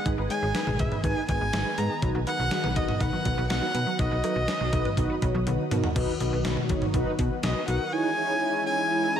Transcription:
Already playing: analog synth pad D#3 G#3 B3 G#4
0.06 fm bass G#1, analog polysynth D#4 G#4 B4, synth arpeggio sound G#4, kick, closed hi-hat
0.18 fm bass G#1, synth arpeggio sound B4
0.30 synth arpeggio sound G#3, analog polysynth D#4 G#4 C#5, erhu G#5, closed hi-hat
0.42 fm bass G#1, synth arpeggio sound G#4
0.55 analog polysynth D#4 G#4 B4, synth arpeggio sound B4, snare, closed hi-hat
0.67 fm bass G#1, synth arpeggio sound G#3, mid tom
0.79 fm bass G#1, analog polysynth D#4 G#4 B4, erhu E5, kick, closed hi-hat
0.92 synth arpeggio sound B4, mid tom
1.04 fm bass G#1, analog polysynth D#4 G#4 B4, erhu G#5, kick, closed hi-hat
1.16 synth arpeggio sound G#4
1.29 fm bass G#1, analog polysynth D#4 G#4 B4, synth arpeggio sound B4, erhu G#5, kick, closed hi-hat
1.41 fm bass G#1, synth arpeggio sound G#3
1.53 fm bass G#1, analog polysynth D#4 G#4 B4, synth arpeggio sound G#4, snare, closed hi-hat
1.78 fm bass G#2, synth arpeggio sound G#3, analog polysynth D#4 G#4 B4, erhu A#5, closed hi-hat
1.90 synth arpeggio sound G#4
2.02 fm bass B1, synth arpeggio sound F#3, analog synth pad F#3 F#4, analog polysynth D#4 F#4 B4, kick, closed hi-hat
2.15 fm bass B1, synth arpeggio sound F#4
2.27 analog polysynth D#4 F#4 B4, synth arpeggio sound B4, erhu F#5, closed hi-hat
2.39 fm bass B1, synth arpeggio sound F#3
2.51 analog polysynth D#4 F#4 G#4, synth arpeggio sound F#4, snare, closed hi-hat
2.64 fm bass B1, synth arpeggio sound B4, mid tom
2.76 fm bass B1, synth arpeggio sound F#3, analog polysynth D#4 F#4 B4, erhu D#5, kick, closed hi-hat
2.89 synth arpeggio sound F#4, mid tom
3.00 fm bass B1, analog polysynth D#4 F#4 B4, synth arpeggio sound B4, erhu F#5, kick, closed hi-hat
3.13 synth arpeggio sound F#3
3.25 fm bass B1, analog polysynth D#4 F#4 B4, synth arpeggio sound F#4, kick, closed hi-hat
3.38 fm bass B1, synth arpeggio sound B4
3.50 fm bass B1, synth arpeggio sound F#3, analog polysynth D#4 F#4 B4, erhu F#5, snare, closed hi-hat
3.62 synth arpeggio sound F#4
3.75 fm bass B2, analog polysynth D#4 F#4 B4, synth arpeggio sound B4, closed hi-hat
3.87 synth arpeggio sound F#3
3.99 fm bass B1, analog polysynth D#4 F#4 B4, synth arpeggio sound F#4, erhu D#5, kick, closed hi-hat
4.11 fm bass B1, synth arpeggio sound B4
4.24 synth arpeggio sound F#3, analog polysynth D#4 F#4 B4, closed hi-hat, cowbell
4.36 fm bass B1, synth arpeggio sound F#4
4.48 analog polysynth D#4 F#4 B4, synth arpeggio sound B4, snare, closed hi-hat
4.61 fm bass B1, synth arpeggio sound F#3
4.73 fm bass B1, analog polysynth D#4 F#4 B4, kick, closed hi-hat, cowbell
4.85 synth arpeggio sound B4, mid tom
4.97 fm bass B1, analog polysynth D#4 F#4 B4, kick, closed hi-hat
5.10 synth arpeggio sound F#4
5.22 fm bass B1, analog polysynth D#4 F#4 C#5, synth arpeggio sound B4, kick, closed hi-hat
5.34 fm bass B1, synth arpeggio sound F#3
5.47 fm bass B1, analog polysynth D#4 F#4 B4, synth arpeggio sound F#4, closed hi-hat, high tom
5.71 fm bass B2, synth arpeggio sound F#3, analog polysynth D#4 F#4 A#4, closed hi-hat, mid tom
5.84 synth arpeggio sound F#4, floor tom
5.96 fm bass B1, analog synth pad D#3 F#3 B3 F#4, analog polysynth D#4 F#4 B4, kick, closed hi-hat, crash
6.20 fm bass B1, analog polysynth D#4 F#4 B4, closed hi-hat
6.33 fm bass B1
6.45 fm bass B1, analog polysynth D#4 F#4 B4, snare, closed hi-hat
6.57 mid tom
6.69 fm bass B1, analog polysynth D#4 F#4 C#5, kick, closed hi-hat
6.82 mid tom
6.94 fm bass B1, analog polysynth D#4 F#4 B4, kick, closed hi-hat
7.19 fm bass B2, analog polysynth D#4 F#4 B4, kick, closed hi-hat
7.43 fm bass B1, analog polysynth D#4 F#4 B4, erhu D#5, snare, closed hi-hat
7.68 fm bass B1, analog polysynth D#4 F#4 A#4, erhu F#5, closed hi-hat
7.93 analog synth pad E3 G#3 C#4 E4, analog polysynth D#4 E4 G#4 C#5, erhu G#5
8.17 analog polysynth D#4 E4 G#4 C#5
8.42 analog polysynth D#4 E4 G#4 C#5
8.66 analog polysynth D#4 E4 G#4 C#5, erhu G#5
8.91 analog polysynth D#4 E4 G#4 C#5
9.15 analog polysynth D#4 E4 G#4 C#5, erhu A#5

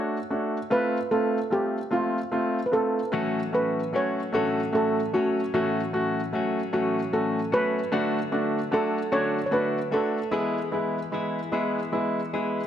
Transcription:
Already playing: grand piano A3 D4 F#4, steel pan C#5
0.30 grand piano A3 D4 F#4
0.70 grand piano A3 C4 F4, steel pan B4
1.11 grand piano A3 C4 F4, steel pan A4
1.50 grand piano A3 C4 F4, steel pan G4
1.91 grand piano A3 C4 F4, steel pan F4
2.32 grand piano A3 C4 F4
2.66 steel pan B4
2.72 grand piano A3 C4 F4, steel pan A4
3.12 clean electric guitar A2 E3 F#3 A3 C#4 F#4, grand piano A3 C#4 F#4
3.53 grand piano A3 C#4 F#4, steel pan B4
3.93 clean electric guitar F#3 A3 C#4 F#4, grand piano A3 C#4 F#4, steel pan C#5
4.33 clean electric guitar A2 E3 F#3 A3 C#4 F#4, grand piano A3 C#4 F#4, steel pan A4
4.73 grand piano A3 C#4 F#4, steel pan A4
5.13 clean electric guitar F#3 A3 C#4 F#4, grand piano A3 C#4 F#4, steel pan F#4
5.54 clean electric guitar A2 E3 F#3 A3 C#4 F#4, grand piano A3 C#4 F#4, steel pan F#4
5.93 grand piano A3 C#4 F#4
6.33 clean electric guitar F#3 A3 C#4 F#4, grand piano A3 C#4 F#4
6.73 clean electric guitar A2 E3 F#3 A3 C#4 F#4, grand piano A3 C#4 F#4, steel pan F#4
7.13 grand piano A3 C#4 F#4, steel pan A4
7.52 clean electric guitar F#3 A3 C#4 F#4, grand piano A3 C#4 F#4, steel pan B4
7.92 clean electric guitar D3 F#3 A3 D4 F#4, grand piano A3 D4 F#4
8.32 grand piano A3 D4 F#4
8.71 clean electric guitar F#3 A3 D4 F#4, grand piano A3 D4 F#4, steel pan A4
9.12 clean electric guitar D3 F#3 A3 D4 F#4, grand piano A3 D4 F#4, steel pan C#5
9.46 steel pan C#5
9.51 grand piano A3 D4 F#4, steel pan B4
9.91 grand piano A3 D4 F#4, clean electric guitar A3 D4 F#4, steel pan A4
10.31 clean electric guitar E3 B3 E4 G#4, grand piano G#3 B3 E4, steel pan G#4
10.71 grand piano G#3 B3 E4
11.12 clean electric guitar E3 B3 E4 G#4, grand piano G#3 B3 E4
11.52 clean electric guitar E3 B3 E4 G#4, grand piano G#3 B3 E4
11.92 grand piano G#3 B3 E4
12.33 grand piano G#3 B3 E4, clean electric guitar B3 E4 G#4

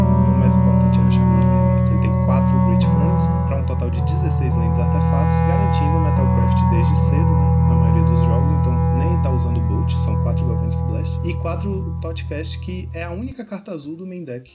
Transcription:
Already playing: synth drone E2 B2
0.02 bass clarinet F#3
2.27 bass clarinet F#3
2.82 bass clarinet E3
3.93 bass clarinet D3
4.51 bass clarinet E3
6.16 bass clarinet F#3
6.73 bass clarinet E3

